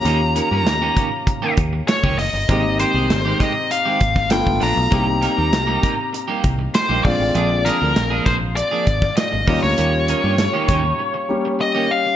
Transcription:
<<
  \new Staff \with { instrumentName = "Lead electric guitar" } { \time 4/4 \key ees \mixolydian \tempo 4 = 99 bes''2~ bes''8 r8 des''8 ees''8~ | ees''8 c''4 ees''8 f''4 g''8 bes''8~ | bes''2~ bes''8 r8 c''8 d''8~ | d''8 bes'4 c''8 d''4 ees''8. des''16~ |
des''2. ees''8 f''8 | }
  \new Staff \with { instrumentName = "Grand piano" } { \time 4/4 \key ees \mixolydian <bes des' f' g'>2.~ <bes des' f' g'>8 r8 | <bes c' ees' g'>2. <a b d' f'>4 | <bes c' ees' g'>2.~ <bes c' ees' g'>8 <d aes c' f'>8~ | <d aes c' f'>2.~ <d aes c' f'>8 <g bes des' f'>8~ |
<g bes des' f'>2~ <g bes des' f'>8 <g bes des' g'>4. | }
  \new Staff \with { instrumentName = "Clean electric guitar" } { \time 4/4 \key ees \mixolydian <ees bes des' g'>16 r16 <ees bes des' bes'>16 <ees bes des' g'>16 r16 <ees bes des' g'>16 <ees bes des' g'>16 r8 <ees bes des' g'>16 r8. <ees bes des' g'>16 r8 | <ees aes c' g'>16 r16 <ees aes c' g'>16 <ees aes c' aes'>16 r16 <ees aes c' g'>16 <ees aes c' g'>16 r8 <ees aes c' g'>16 r4 <f b d' g'>16 r16 | <g bes ees' g'>16 r16 <g bes ees' bes'>16 <g bes ees' g'>16 r16 <g bes ees' g'>16 <g bes ees' g'>16 r8 <g bes ees' g'>16 r8. <g bes ees' g'>16 r8 | <f bes d' aes'>16 r16 <f bes d' aes'>16 <f bes d' bes'>16 r16 <f bes d' aes'>16 <f bes d' aes'>16 r8 <f bes d' aes'>16 r4 <ees bes des' g'>16 r16 |
<ees bes des' g'>16 r16 <ees bes des' bes'>16 <ees bes des' g'>16 r16 <ees bes des' g'>16 <ees bes des' g'>16 r4. <ees bes des' g'>16 r8 | }
  \new Staff \with { instrumentName = "Fingered electric bass" } { \clef bass \time 4/4 \key ees \mixolydian ees,8. g,16 ees,8 r4 ees,8 r16 des,16 ges,,16 g,,16 | aes,,8. c,16 aes,,8 r4 aes,,8 g,,16 g,,16 bes,,16 b,,16 | c,8. ees,16 c,8 r4 c,8 r16 bes,,16 bes,,16 a,,16 | bes,,8. d,16 bes,,8 bes,,8. r16 aes,,8 r16 aes,,16 ees,16 d,16 |
ees,8. g,8 r16 ees,8 r2 | }
  \new DrumStaff \with { instrumentName = "Drums" } \drummode { \time 4/4 hh8 hh8 <hh sn>8 <hh bd>8 <hh bd>8 <hh bd>8 <hh sn>16 bd16 <hho sn>8 | <hh bd>8 hh8 <hh sn>8 <hh bd sn>8 hh8 <hh bd>16 <bd sn>16 <hh sn>16 bd16 hho8 | <hh bd>8 <hh sn>8 <hh sn>8 <hh bd>8 hh8 <hh bd>8 <hh sn>8 <hho bd>8 | hh8 <hh sn>8 <hh sn>8 <hh bd sn>8 hh8 <hh bd>16 <bd sn>16 <hh sn>8 <hho bd sn>8 |
hh8 hh8 <hh sn>8 <hh bd>8 r4 r4 | }
>>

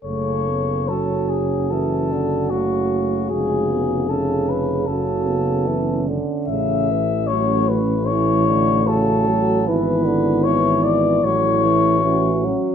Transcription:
<<
  \new Staff \with { instrumentName = "Flugelhorn" } { \time 4/4 \key fis \minor \tempo 4 = 75 cis''4 a'8 gis'8 a'4 fis'4 | gis'4 a'8 b'8 a'4. r8 | e''4 cis''8 b'8 cis''4 a'4 | b'4 cis''8 d''8 cis''4. r8 | }
  \new Staff \with { instrumentName = "French horn section" } { \time 4/4 \key fis \minor a'4 fis'2.~ | fis'4 gis'4 fis'4 cis'4~ | cis'4 cis'4 e'4 fis'4 | e'2 e'4 fis'4 | }
  \new Staff \with { instrumentName = "Euphonium" } { \time 4/4 \key fis \minor a8 b8 cis'4 cis'4 a4 | gis8 b8 cis'4 cis'8 b4 r8 | a4 a2. | b2 a4 cis'4 | }
  \new Staff \with { instrumentName = "Euphonium" } { \clef bass \time 4/4 \key fis \minor cis4 fis4 e8 d8 cis4 | cis4 cis4 cis4 e8 d8 | cis8 e8 fis8 r8 e8 d8 cis8 fis8 | e8 d8 e4 fis8 e8 e8 fis8 | }
  \new Staff \with { instrumentName = "Tuba" } { \clef bass \time 4/4 \key fis \minor fis,,1 | eis,,2 fis,,4. r8 | a,,1 | gis,,2 a,,4. r8 | }
>>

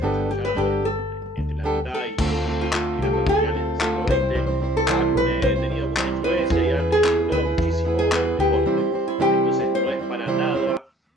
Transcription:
<<
  \new Staff \with { instrumentName = "Nylon-string guitar" } { \time 4/4 \key c \major \tempo 4 = 111 r8 g'16 b'16 g'8 a'4. r8 a'8~ | a'8. f'8. g'8 a'4. c''8~ | c''8. a'8. b'8 c''4. b'8~ | b'8. gis'8. b'4~ b'16 gis'8. g'8~ |
g'8. e'16 g'4 c''4. r8 | }
  \new Staff \with { instrumentName = "Steel-string acoustic guitar" } { \time 4/4 \key c \major <g b d' g' a'>8 <g b>16 <g b>16 <g b d' g' a'>8 <g b>16 <g b>8 <g b>16 <g b>8 <g b d' g' a'>16 <g b>16 <g b>16 <g b>16 | <d a c' f' a'>16 <c' f' a'>16 <a c' f' a'>8 <d a c' f' a'>8. <c' f' a'>8 <c' f' a'>16 <a c' f' a'>8 <d a c' f' a'>8 <g c' e' c''>16 <g c' e' c''>16 | <c e g c' e' c''>16 <g c' e' c''>16 <g c' e' c''>8 <c e g c' e' c''>8. <g c' e' c''>8 <g c' e' c''>16 <g c' e' c''>8 <c e g c' e' c''>8 <g c' e' c''>16 <g c' e' c''>16 | <e b e' gis' b'>16 <e' gis' b'>16 <b e' gis' b'>8 <e b e' gis' b'>8. <e' gis' b'>8 <e' gis' b'>16 <b e' gis' b'>8 <e b e' gis' b'>8 <b e' gis' b'>16 <e' gis' b'>16 |
<c e g c' e' c''>16 <g c' e' c''>16 <g c' e' c''>8 <c e g c' e' c''>8. <g c' e' c''>8 <g c' e' c''>16 <g c' e' c''>8 <c e g c' e' c''>8 <g c' e' c''>16 <g c' e' c''>16 | }
  \new Staff \with { instrumentName = "Fingered electric bass" } { \clef bass \time 4/4 \key c \major g,,4 g,,4. d,4 r8 | d,4. c,8 d,4. c,8 | c,4. b,,8 c,2 | e,4. d,8 e,4. d,8 |
r1 | }
  \new DrumStaff \with { instrumentName = "Drums" } \drummode { \time 4/4 r4 r4 r4 r4 | <cymc bd>4 hc4 bd4 hc8 bd8 | r4 hc4 bd4 hc4 | bd4 hc4 bd4 hc4 |
r4 r4 r4 r4 | }
>>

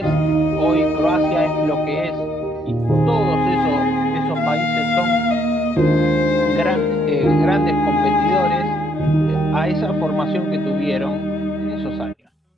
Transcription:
<<
  \new Staff \with { instrumentName = "Violin" } { \time 6/8 \key ees \major \tempo 4. = 41 ees''2~ ees''8 r8 | aes'4. f''4 ees''8 | c''4 bes'8 aes'4. | ees'2. | }
  \new Staff \with { instrumentName = "Grand piano" } { \time 6/8 \key ees \major ees,16 ees'16 g'16 bes'16 ees''16 g''16 bes''16 g''16 ees''16 bes'16 g'16 bes,16 | <ees, ees' aes' c''>2. | <ees, d' f' bes'>4. <ees, d' f' bes'>4. | <ees, ees ees' g' bes' g''>2. | }
  \new Staff \with { instrumentName = "Cello" } { \time 6/8 \key ees \major ees'2~ ees'8 r8 | c'4. bes4. | aes4. aes4~ aes16 r16 | g2. | }
>>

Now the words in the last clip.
es, hoy Croacia es lo que es, todos esos, esos países son eh, grandes competidores eh, a esa formación que tuvieron en esos años.